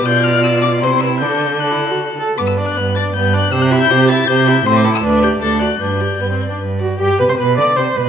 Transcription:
<<
  \new Staff \with { instrumentName = "Violin" } { \time 3/4 \key g \major \tempo 4 = 155 g'''8 f'''8 e'''8 d'''8 c'''8 e'''8 | g'''4 fis'''4. r8 | d'''16 e'''8 fis'''8. a'''8 g'''8 fis'''8 | e'''16 fis'''8 g'''8. a'''8 g'''4 |
c'''16 d'''8 e'''8. g'''8 a'''8 fis'''8 | g'''2 r4 | g'8 b'16 c''16 b'8 d''8 c''8 b'8 | }
  \new Staff \with { instrumentName = "Violin" } { \time 3/4 \key g \major d''2 c''8 b'8 | a'4 a'4. r8 | b'8 d''8 b'8 d''8 b'8 d''8 | c''8 e''8 c''8 e''8 c''8 e''8 |
c''8 a'8 b'8 d''8 a'8 d''8 | b'8 d''8 b'8 d''8 b'8 d''8 | g'8 b'16 c''16 b'8 d''8 c''8 b'8 | }
  \new Staff \with { instrumentName = "Viola" } { \time 3/4 \key g \major f'2 e'4 | d'4 d'16 e'8 fis'8. a'8 | b8 d'8 b8 d'8 b8 d'8 | g'8 e'8 g'8 e'8 g'8 e'8 |
c'8 e'8 d'8 g'8 d'8 fis'8 | d'8 g'8 b16 c'8 d'8. fis'8 | g'8 b'16 c''16 b'8 d''8 c''8 b'8 | }
  \new Staff \with { instrumentName = "Cello" } { \clef bass \time 3/4 \key g \major b,2 c4 | d2~ d8 r8 | g,4 g,4 g,4 | c4 c4 c4 |
a,4 d,4 d,4 | g,4 g,4 g,4 | g,8 b,16 c16 b,8 d8 c8 b,8 | }
>>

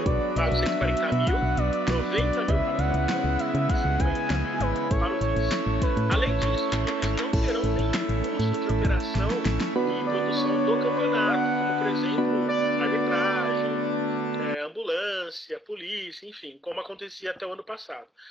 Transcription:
<<
  \new Staff \with { instrumentName = "Analog synth lead" } { \time 4/4 \key b \dorian \tempo 4 = 99 d''8 e''4. fis''8 d''4 d''8 | e''8 fis''4 e''8 fis''8 gis''4 b'8 | cis''8 cis''4 b'8 cis''4. r8 | r1 |
r8 d''8 cis''4 b'8 fis''4 r8 | r8 d''4 d''4 r4. | }
  \new Staff \with { instrumentName = "Synth keys" } { \time 4/4 \key b \dorian <d' fis' b'>2. <d' fis' b'>4 | <cis' e' b'>2~ <cis' e' b'>8 <cis' e' b'>4. | <cis' e' a'>2. <cis' e' a'>4 | <cis' e' a'>1 |
<b d' fis' b'>1 | <b d' fis' b'>1 | }
  \new Staff \with { instrumentName = "Pipe organ" } { \time 4/4 \key b \dorian d'1 | e'1~ | e'1 | e'1 |
d'1~ | d'1 | }
  \new Staff \with { instrumentName = "Pipe organ" } { \time 4/4 \key b \dorian << { r1 | cis1 | cis'1 | cis'1 |
b1 | a1 | } \\ { <fis b>1 | gis1 | a1 | a1 |
d1~ | d1 | } >> }
  \new Staff \with { instrumentName = "FM bass" } { \clef bass \time 4/4 \key b \dorian b,,16 r16 b,,16 b,,16 r16 b,,16 r16 b,16 r16 b,,16 b,,16 r16 b,,16 r16 b,,16 r16 | cis,16 r16 cis,16 cis,16 r16 cis,16 r16 cis16 r16 cis,16 cis,16 r16 cis,16 r16 gis,,16 r16 | a,,16 r16 a,,16 a,,16 r16 a,,16 r16 a,16 r16 a,,16 a,,16 r16 a,,16 r16 gis,,16 r16 | a,,16 r16 a,,16 a,,16 r16 a,,16 r16 a,16 r16 a,,16 a,,16 r16 a,,16 r16 a,,16 r16 |
r1 | r1 | }
  \new DrumStaff \with { instrumentName = "Drums" } \drummode { \time 4/4 <hh bd>8 hh16 hh16 <hh sn>8 hh16 hh16 <hh bd>8 hh16 hh16 <hh sn>8 hh16 hh16 | <hh bd>8 hh16 hh16 <hh sn>8 hh16 hh16 <hh bd>8 <hh bd>16 hh16 <hh sn>8 hh16 hh16 | <hh bd>8 hh16 hh16 <hc hh sn>8 <hh bd>16 hh16 <hc hh bd>8 <hc hh>16 hh16 <hc hh>16 hc16 <hc hh>16 <hc hh>16 | <cymc hh bd>16 hh16 hh16 hh16 <hc hh sn>16 hh16 hh16 hh16 hh16 hh16 <hh bd>16 hh16 <hh sn>16 <hh sn>16 <hh sn>16 <hh sn>16 |
r4 r4 r4 r4 | r4 r4 r4 r4 | }
>>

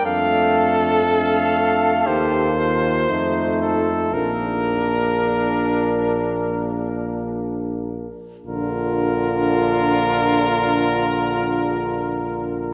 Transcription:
<<
  \new Staff \with { instrumentName = "Trumpet" } { \time 4/4 \key bes \major \tempo 4 = 56 f''8 r8 f''4 c''4. a'8 | bes'2. r4 | bes'1 | }
  \new Staff \with { instrumentName = "Trumpet" } { \time 4/4 \key bes \major a'2 g'8 f'8 ees'8 r8 | d'2.~ d'8 r8 | f'1 | }
  \new Staff \with { instrumentName = "French horn" } { \time 4/4 \key bes \major d'4 d'4 ees'4 ees'4 | d'2.~ d'8 r8 | d'1 | }
  \new Staff \with { instrumentName = "Trombone" } { \time 4/4 \key bes \major a4 a4 bes4 a4 | bes2.~ bes8 r8 | d1 | }
  \new Staff \with { instrumentName = "Bass trombone" } { \clef bass \time 4/4 \key bes \major f,2 ees,4 f,4 | bes,,2.~ bes,,8 r8 | bes,,1 | }
>>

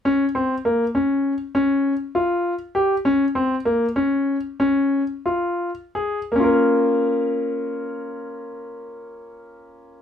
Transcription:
\new Staff \with { instrumentName = "Grand piano" } { \time 5/8 \key bes \minor \tempo 4 = 93 des'8 c'8 bes8 des'4 | des'4 f'4 g'8 | des'8 c'8 bes8 des'4 | des'4 f'4 aes'8 |
<bes des' f' bes'>2~ <bes des' f' bes'>8~ | <bes des' f' bes'>2~ <bes des' f' bes'>8 | }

